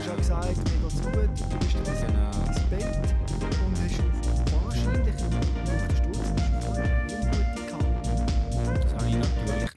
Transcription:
Already playing: analog synth pad G#3 D#4 F4
0.08 closed hi-hat, shaker
0.18 wobble bass F1, synth stab D#4 G4 G#4 C5, analog synth pad G5, kick, closed hi-hat, shaker
0.42 wobble bass F1, open hi-hat, shaker
0.55 closed hi-hat, shaker
0.66 wobble bass D#1, kick, snare, closed hi-hat, shaker
0.90 wobble bass F1, open hi-hat, shaker
1.03 flute C5, closed hi-hat, shaker
1.13 wobble bass G#1, kick, closed hi-hat, shaker
1.37 wobble bass F1, open hi-hat, shaker
1.50 synth stab D#4 G4 G#4 C5, closed hi-hat, shaker
1.61 wobble bass F1, kick, snare, closed hi-hat, shaker
1.74 synth stab D#4 G4 G#4 C5
1.85 flute D#5, open hi-hat, shaker
1.98 closed hi-hat, shaker
2.09 synth stab D#4 G4 G#4 C5, kick, closed hi-hat, shaker
2.32 wobble bass D#1, open hi-hat, shaker
2.46 flute F5, closed hi-hat, shaker
2.56 kick, snare, closed hi-hat, shaker
2.70 wobble bass F1
2.80 flute D#5, open hi-hat, shaker
2.93 wobble bass F1, closed hi-hat, shaker
3.04 synth stab D#4 G4 G#4 C5, kick, closed hi-hat, shaker
3.28 wobble bass F1, open hi-hat, shaker
3.41 synth stab D#4 G4 G#4 C5, flute A#4, closed hi-hat, shaker
3.52 flute A#4, kick, snare, closed hi-hat, shaker
3.65 wobble bass F1
3.75 open hi-hat, shaker
3.88 wobble bass F1, closed hi-hat, shaker
3.99 wobble bass A#1, analog synth pad A#3 A#4 D5 F5, synth stab D4 F4 A#4 D5, kick, closed hi-hat, shaker
4.23 wobble bass A#1, open hi-hat, shaker
4.36 closed hi-hat, shaker
4.47 wobble bass G#1, kick, snare, closed hi-hat, shaker
4.71 wobble bass A#1, open hi-hat, shaker
4.84 flute C5, closed hi-hat, shaker
4.94 wobble bass D2, kick, closed hi-hat, shaker
5.18 wobble bass A#1, open hi-hat, shaker
5.31 synth stab D4 F4 A#4 D5, closed hi-hat, shaker
5.42 wobble bass A#1, kick, snare, closed hi-hat, shaker
5.55 synth stab D4 F4 A#4 D5
5.66 flute D5, open hi-hat, shaker
5.79 closed hi-hat, shaker
5.90 synth stab D4 F4 A#4 D5, kick, closed hi-hat, shaker
6.14 wobble bass G#1, open hi-hat, shaker
6.27 closed hi-hat, shaker
6.37 flute F5, kick, snare, closed hi-hat, shaker
6.50 wobble bass A#1, flute F5
6.61 open hi-hat, shaker
6.74 flute D5, closed hi-hat, shaker
6.85 synth stab D4 F4 A#4 D5, kick, closed hi-hat, shaker
7.09 open hi-hat, shaker
7.22 wobble bass A#1, flute F5, closed hi-hat, shaker
7.33 kick, snare, closed hi-hat, shaker
7.56 synth stab D4 F4 A#4 D5, open hi-hat, shaker
7.70 closed hi-hat, shaker
7.80 wobble bass A#1, synth stab D4 F4 A#4 D5, kick, closed hi-hat, shaker
8.04 wobble bass A#1, open hi-hat, shaker
8.17 closed hi-hat, shaker
8.28 wobble bass G#1, kick, snare, closed hi-hat, shaker
8.52 wobble bass A#1, open hi-hat, shaker
8.65 flute C5, closed hi-hat, shaker
8.75 wobble bass D2, kick, closed hi-hat, shaker
8.99 wobble bass A#1, open hi-hat, shaker
9.12 synth stab D4 F4 A#4 D5, closed hi-hat, shaker
9.23 wobble bass A#1, kick, snare, closed hi-hat, shaker
9.36 synth stab D4 F4 A#4 D5
9.47 flute D5, open hi-hat, shaker
9.60 closed hi-hat, shaker

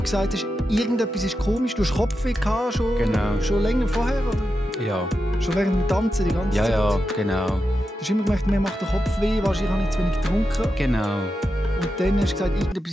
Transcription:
Already playing: grand piano E3 B3, ambient pad B4 E5 C#6 E6
0.00 sub bass E1, grand piano D4 G4 F#5, alto saxophone G4
0.37 closed hi-hat
0.59 sub bass F#1, kick
0.77 finger snap, closed hi-hat
1.16 sub bass G1, closed hi-hat
1.38 sub bass G1
1.56 closed hi-hat
1.78 sub bass F#1
1.96 sub bass G1, kick
2.18 sub bass E1
2.34 sub bass G1, alto saxophone B4, finger snap, closed hi-hat
2.74 sub bass D1, kick, closed hi-hat
3.10 grand piano D#3 C#4, ambient pad G#4 F5 G#5 C#6, kick
3.14 sub bass D#1, grand piano F#3 F5, alto saxophone A#4, closed hi-hat
3.20 grand piano G#4
3.93 alto saxophone G#4, synth bell G#5, clap, closed hi-hat
4.32 sub bass F1, kick, closed hi-hat
4.73 alto saxophone F#4, closed hi-hat
5.11 sub bass G#1, alto saxophone F4, kick, closed hi-hat
5.33 cross-stick
5.51 sub bass F1, alto saxophone G#4, clap
5.72 sub bass F1
5.90 alto saxophone A#4, kick, closed hi-hat
6.12 sub bass F1
6.26 grand piano F#3 C#4, alto saxophone G#4, ambient pad E5 G#5 B5
6.30 sub bass F#1, grand piano E4 A4 G#5, ambient pad A4, alto saxophone A4, kick, closed hi-hat
6.35 grand piano B4
6.70 sub bass F#1
7.09 clap, closed hi-hat
7.30 sub bass B1
7.48 sub bass B1, kick, closed hi-hat
7.88 closed hi-hat
8.27 sub bass F#1, kick, closed hi-hat
8.49 cross-stick
8.67 alto saxophone E5, clap
8.88 sub bass G#1
9.06 sub bass D1, synth bell B5, kick, closed hi-hat
9.41 grand piano D#3 C#4
9.45 sub bass D#1, grand piano F4 F#4, ambient pad G#4 F5 G#5 C#6, alto saxophone D#5, kick, closed hi-hat
9.51 grand piano G4
9.57 grand piano G#4
10.25 alto saxophone C#5, clap, closed hi-hat
10.64 sub bass F1, kick, closed hi-hat
11.03 alto saxophone A#4, synth bell G#5, closed hi-hat
11.42 sub bass G#1, kick, closed hi-hat
11.65 cross-stick
11.82 sub bass F1, clap
12.04 sub bass F1
12.20 grand piano D#3 C#4 F4 F#4, alto saxophone G#4, synth bell C#5, kick, closed hi-hat
12.25 grand piano A#4
12.44 sub bass F1
12.57 grand piano F#3 C#4 E4
12.61 sub bass F#1, grand piano A3 G#4, kick, closed hi-hat
12.67 grand piano B4

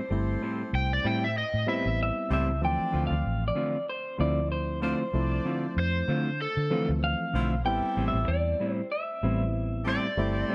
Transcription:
Already playing: clean electric guitar C5
0.09 fingered electric bass G1, reed electric piano G3 A3 C4 E4, horn section C4 G4 A4 C5
0.42 clean electric guitar A2 G3 C4 E4
0.73 fingered electric bass C2, electric slide guitar G5
0.93 electric slide guitar D5
1.04 clean electric guitar A2 G3 C4 E4, fingered electric bass A2, electric slide guitar G5
1.24 electric slide guitar E5
1.38 electric slide guitar D#5
1.54 fingered electric bass A2
1.66 clean electric guitar A2 G3 C4 E4, reed electric piano G3 B3 C4 E4, electric slide guitar E5
1.85 fingered electric bass A1
2.03 clean electric guitar E5
2.29 fingered electric bass C#2, clean electric guitar A2 G3 C4 E4, horn section C4 G4 A4 C5
2.33 clean electric guitar E5
2.61 fingered electric bass D2, reed electric piano E3 F3 A3 C4, horn section D4 C5 D5, clean electric guitar G5
2.79 muted fingered electric bass stroke
2.92 fingered electric bass D2, clean electric guitar D3 A3 C4 F4
3.07 clean electric guitar F5
3.11 fingered electric bass D2
3.25 fingered electric bass A1
3.48 clean electric guitar D5
3.55 clean electric guitar D3 A3 C4 F4
3.89 clean electric guitar C5
4.18 fingered electric bass D2, clean electric guitar D3 A3 C4 F4 D5, reed electric piano F3 A3 C4 E4
4.52 clean electric guitar C5
4.80 clean electric guitar D3 A3 C4 F4 C5, horn section D4 F4 C5 D5
5.12 fingered electric bass C2, reed electric piano F3 A3 C4 E4, horn section D4 C5 D5
5.45 clean electric guitar D3 A3 C4 F4
5.77 fingered electric bass F2, electric slide guitar C5
6.08 clean electric guitar D3 A3 C4 F4, fingered electric bass D3
6.42 electric slide guitar A4
6.57 fingered electric bass D3
6.70 clean electric guitar D3 A3 C4 F4, reed electric piano E3 F3 A3 C4
6.89 fingered electric bass D2
7.04 clean electric guitar F5
7.33 fingered electric bass B1, clean electric guitar D3 A3 C4 F4, horn section E4 F4 C5 E5
7.63 fingered electric bass A1, reed electric piano G3 B3 C4 E4, horn section E4 G4 A4 E5, clean electric guitar G5
7.82 muted fingered electric bass stroke
7.96 fingered electric bass A1, clean electric guitar A2 G3 C4 E4
8.08 clean electric guitar E5
8.14 fingered electric bass A1
8.28 fingered electric bass E2, clean electric guitar D5
8.60 clean electric guitar A2 G3 C4 E4
8.73 clean electric guitar C5
8.92 clean electric guitar E5
9.23 fingered electric bass A1, clean electric guitar A2 G3 C4 E4, reed electric piano G3 B3 C4 E4
9.84 clean electric guitar A2 G3 C4 E4, horn section C4 G4 A4 C5
9.89 electric slide guitar D5
10.17 fingered electric bass G1, reed electric piano G3 A3 C4 E4, horn section C4 G4 A4 C5
10.48 clean electric guitar A2 G3 C4 E4

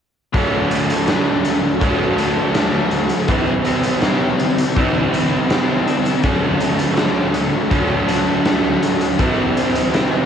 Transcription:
0.33 ambient pad D2 F#4, overdriven electric guitar D3 F#3 A3 D4, clean electric guitar A3, kick, closed hi-hat
0.71 closed hi-hat
0.90 closed hi-hat
1.06 overdriven electric guitar D3 F#3 A3 D4, clean electric guitar A3, snare, closed hi-hat
1.45 clean electric guitar A3, closed hi-hat
1.80 overdriven electric guitar D3 F#3 A3 D4, kick, closed hi-hat
2.17 overdriven electric guitar F#3 A3 D4, clean electric guitar A3, closed hi-hat
2.54 overdriven electric guitar D3 F#3 A3 D4, clean electric guitar A3, snare, closed hi-hat
2.91 closed hi-hat
3.10 closed hi-hat
3.28 overdriven electric guitar C3 G3 C4 E4, ambient pad D3 E3 C4, clean electric guitar E3, kick, closed hi-hat
3.65 clean electric guitar C4, closed hi-hat
3.83 closed hi-hat
4.02 overdriven electric guitar C3 G3 C4 E4, clean electric guitar E3, snare, closed hi-hat
4.39 clean electric guitar C4, closed hi-hat
4.58 closed hi-hat
4.75 overdriven electric guitar C3 G3 C4 E4, clean electric guitar D4, kick, closed hi-hat
5.13 clean electric guitar E3, overdriven electric guitar G3 C4 E4, closed hi-hat
5.49 overdriven electric guitar C3 G3 C4 E4, clean electric guitar C4, snare, closed hi-hat
5.86 clean electric guitar D4, closed hi-hat
6.05 closed hi-hat
6.22 ambient pad D2 F#4, overdriven electric guitar D3 F#3 A3 D4, clean electric guitar F#3, kick, closed hi-hat
6.60 clean electric guitar A3, closed hi-hat
6.79 closed hi-hat
6.96 overdriven electric guitar D3 F#3 A3 D4, clean electric guitar F#3, snare, closed hi-hat
7.34 clean electric guitar A3, closed hi-hat
7.70 overdriven electric guitar D3 F#3 A3 D4, kick, closed hi-hat
8.07 clean electric guitar F#3, overdriven electric guitar F#3 A3 D4, closed hi-hat
8.44 overdriven electric guitar D3 F#3 A3 D4, clean electric guitar A3, snare, closed hi-hat
8.83 snare, closed hi-hat
9.01 closed hi-hat
9.18 overdriven electric guitar C3 G3 C4 E4, ambient pad D3 E3 C4, clean electric guitar E3, kick, closed hi-hat
9.56 clean electric guitar C4, closed hi-hat
9.75 closed hi-hat
9.92 overdriven electric guitar C3 G3 C4 E4, clean electric guitar E3, snare, closed hi-hat

